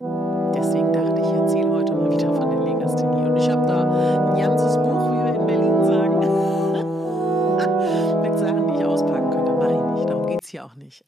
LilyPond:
<<
  \new Staff \with { instrumentName = "French horn" } { \time 3/4 \key e \minor \tempo 4 = 70 b'4 g'4 c''4 | b'4 b'2 | a'8 g'4 r8 b'4~ | b'2 b'8 c''8 | }
  \new Staff \with { instrumentName = "French horn" } { \time 3/4 \key e \minor b8 e'4. d'8 c'8 | b2~ b8 fis'8 | e'4 g'8 r8 fis'4 | e'4 d'8 c'8 b8 r8 | }
  \new Staff \with { instrumentName = "French horn" } { \clef bass \time 3/4 \key e \minor g4 g4 a4 | b4 fis8 g8 a8 b8 | g4. r8 a8 g8 | gis4 gis4 gis4 | }
  \new Staff \with { instrumentName = "French horn" } { \clef bass \time 3/4 \key e \minor e2 e4 | dis2. | e2~ e8 r8 | e2. | }
>>